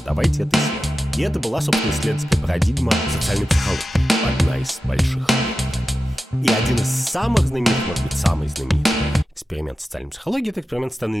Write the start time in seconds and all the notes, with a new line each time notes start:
0.10 D2
0.24 D3, kick, closed hi-hat
0.54 D3, snare, closed hi-hat, tambourine
0.83 D2, closed hi-hat
0.98 C#2, closed hi-hat
1.13 D2, closed hi-hat
1.43 closed hi-hat
1.58 D3
1.73 snare, closed hi-hat, tambourine
1.88 D2
2.03 D3, closed hi-hat
2.32 D2, kick, closed hi-hat
2.47 E2
2.62 kick, closed hi-hat
2.77 E2, closed hi-hat
2.91 snare, closed hi-hat, tambourine
3.07 D2
3.21 B1, open hi-hat
3.36 closed hi-hat
3.51 C2, kick, closed hi-hat, crash
3.81 closed hi-hat
3.95 C3, kick
4.10 snare, closed hi-hat, tambourine
4.25 C2
4.40 C3, kick, closed hi-hat
4.69 closed hi-hat
4.84 C2
4.99 C3, kick, closed hi-hat
5.29 C3, snare, closed hi-hat, tambourine
5.58 C2, closed hi-hat
5.74 B1, closed hi-hat
5.88 C2, closed hi-hat
6.18 closed hi-hat
6.33 C3
6.48 snare, closed hi-hat, tambourine
6.63 C2
6.78 C3, closed hi-hat
7.07 closed hi-hat
7.22 C2
7.37 C3, kick, closed hi-hat
7.66 C3, snare, closed hi-hat, tambourine
7.96 C2, closed hi-hat
8.11 C#2, closed hi-hat
8.26 D2, kick, closed hi-hat
8.56 closed hi-hat
8.71 D3, kick
8.85 snare, closed hi-hat, tambourine
9.00 D2
9.15 D3, kick, closed hi-hat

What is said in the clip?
Давайте это исследовать. И это была, собственно, исследовательская парадигма социальной психологии. Одна из больших ее парадигм. И один из самых знаменитых, может быть, самый знаменитый эксперимент социальной психологии– это эксперимент Стэнли